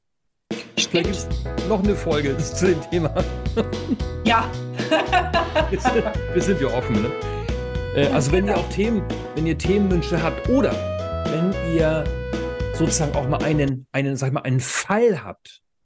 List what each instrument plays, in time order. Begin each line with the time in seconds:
0.51 snare
0.77 snare
1.04 fingered electric bass E1, grand piano B3 E4 G#4 B4, kick, snare, closed hi-hat, tambourine
1.31 fingered electric bass B1, kick, closed hi-hat, tambourine
1.45 grand piano B3 E4 G#4 B4
1.58 clean electric guitar E4 G#4 B4, snare, closed hi-hat, tambourine
1.84 fingered electric bass G#1, grand piano B3 E4 G#4 B4, kick, closed hi-hat, tambourine
2.11 fingered electric bass G#1, snare, closed hi-hat, tambourine
2.25 grand piano B3 E4 G#4 B4, snare
2.39 closed hi-hat, tambourine
2.52 fingered electric bass F#1, grand piano C#5 E5
2.65 clean electric guitar E4 G#4 B4, grand piano D#5 F#5, snare, closed hi-hat, tambourine
2.80 grand piano E5 G#5
2.92 fingered electric bass G#1, grand piano D#5 F#5, closed hi-hat, tambourine
3.06 fingered electric bass A1, grand piano C#5 E5
3.19 fingered electric bass B1, grand piano B3 D#4 F#4 B4, kick, snare, closed hi-hat, tambourine
3.46 fingered electric bass F#1, kick, closed hi-hat, tambourine
3.59 grand piano B3 D#4 F#4 B4
3.73 clean electric guitar D#4 F#4 B4, snare, closed hi-hat, tambourine
3.99 fingered electric bass E1, grand piano B3 D#4 F#4 B4, kick, closed hi-hat, tambourine
4.26 fingered electric bass F#1, snare, closed hi-hat, tambourine
4.40 grand piano B3 D#4 F#4 B4, snare
4.53 fingered electric bass B2, closed hi-hat, tambourine
4.79 clean electric guitar D#4 F#4 B4, snare, closed hi-hat, tambourine
4.94 grand piano B3 D#4 F#4 B4
5.06 fingered electric bass B1, closed hi-hat, tambourine
5.21 fingered electric bass D#2
5.33 fingered electric bass E1, grand piano B3 E4 G#4 B4, kick, snare, crash
5.60 fingered electric bass B1, kick, closed hi-hat
5.87 grand piano B3 E4 G#4 B4, clean electric guitar E4 G#4 B4, alto saxophone C#5, snare, closed hi-hat
6.14 fingered electric bass G#1, alto saxophone B4, kick, closed hi-hat
6.28 grand piano B3 E4 G#4 B4
6.41 fingered electric bass G#1, snare, closed hi-hat
6.55 snare
6.68 grand piano B3 E4 G#4 B4, closed hi-hat
6.82 fingered electric bass F#1, alto saxophone A4
6.94 clean electric guitar E4 G#4 B4, snare, closed hi-hat
7.09 grand piano B3 E4 G#4 B4
7.21 fingered electric bass G#1, alto saxophone G#4, closed hi-hat
7.36 fingered electric bass A1
7.43 alto saxophone A#4
7.48 fingered electric bass B1, grand piano B3 D#4 F#4 B4, alto saxophone B4, kick, snare, closed hi-hat
7.75 fingered electric bass F#1, kick, closed hi-hat
8.02 grand piano B3 D#4 F#4 B4, clean electric guitar D#4 F#4 B4, snare, closed hi-hat
8.29 fingered electric bass B1, grand piano B5, kick, closed hi-hat
8.43 grand piano B3 D#4 F#4 B4
8.55 fingered electric bass B1, grand piano G#5, snare, closed hi-hat
8.70 snare
8.83 grand piano B3 D#4 F#4 B4, closed hi-hat
8.97 fingered electric bass A1
9.10 clean electric guitar D#4 F#4 B4, grand piano F#5, snare, closed hi-hat
9.25 grand piano B3 D#4 F#4 B4
9.37 fingered electric bass B1, closed hi-hat
9.51 fingered electric bass D#2
9.64 fingered electric bass E2, grand piano B3 E4 G#4 B4, alto saxophone F#4, kick, snare, closed hi-hat
9.91 fingered electric bass B1, alto saxophone G#4, kick, closed hi-hat
10.17 grand piano B3 E4 G#4 B4, clean electric guitar E4 G#4 B4, alto saxophone C#5, snare, closed hi-hat
10.44 fingered electric bass G#1, alto saxophone D#5, kick, closed hi-hat
10.59 grand piano B3 E4 G#4 C#5
10.71 fingered electric bass F#2, snare, closed hi-hat
10.99 grand piano B3 E4 G#4 B4, alto saxophone E5, closed hi-hat
11.12 fingered electric bass E2
11.25 fingered electric bass E3, clean electric guitar E4 G#4 B4, snare, closed hi-hat
11.39 grand piano B3 E4 G#4 B4
11.52 fingered electric bass B1, alto saxophone C#5, closed hi-hat
11.79 fingered electric bass B1, grand piano B3 E4 G#4 B4, alto saxophone B4, kick, snare, closed hi-hat
12.06 fingered electric bass B1, kick, closed hi-hat
12.33 grand piano B3 E4 G#4 B4, clean electric guitar E4 G#4 B4, snare, closed hi-hat
12.60 fingered electric bass G#1, kick, closed hi-hat
12.73 grand piano B3 E4 G#4 B4
12.86 fingered electric bass B1, snare, closed hi-hat
13.01 snare
13.14 grand piano B3 D#4 F#4 B4 D#5, kick, closed hi-hat
13.26 fingered electric bass A1
13.40 clean electric guitar D#4 F#4 B4, grand piano F#5, snare, closed hi-hat
13.53 fingered electric bass B1, grand piano B3 D#4 F#4 B4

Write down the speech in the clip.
Es noch eine Folge zu dem Thema. Ja. wir, sind, wir, sind, ja offen, ne? Äh, also wenn ihr genau. auch Themen, wenn ihr Themenwünsche habt oder wenn ihr sozusagen auch mal einen, einen, sag ich mal, einen Fall habt,